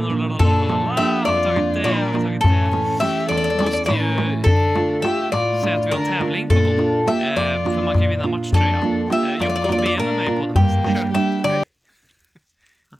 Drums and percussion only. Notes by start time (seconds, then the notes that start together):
0.40 darbuka dum
0.55 darbuka tek
0.69 darbuka tek
0.98 darbuka tek
1.27 darbuka tek
1.56 darbuka tek
1.72 darbuka tek
1.85 darbuka tek
2.15 darbuka tek
2.44 darbuka dum
2.59 darbuka tek
2.73 darbuka tek
3.01 darbuka tek
3.31 darbuka tek
3.60 darbuka tek
3.75 darbuka tek
3.88 darbuka tek
4.18 darbuka tek
4.46 darbuka dum
4.61 darbuka tek
4.76 darbuka tek
5.05 darbuka tek
5.34 darbuka tek
5.64 darbuka tek
5.78 darbuka tek
5.92 darbuka tek
6.21 darbuka tek
6.50 darbuka dum
6.65 darbuka tek
6.79 darbuka tek
6.93 darbuka tek
7.08 darbuka tek
7.37 darbuka tek
7.66 darbuka tek
7.80 darbuka tek
7.95 darbuka tek, darbuka dum
8.09 darbuka tek
8.24 darbuka tek
8.53 darbuka dum
8.82 darbuka tek
9.10 darbuka tek
9.40 darbuka tek
9.69 darbuka tek
9.84 darbuka tek
9.98 darbuka tek
10.27 darbuka tek
10.56 darbuka dum
10.70 darbuka tek
10.84 darbuka tek
11.14 darbuka tek
11.44 darbuka tek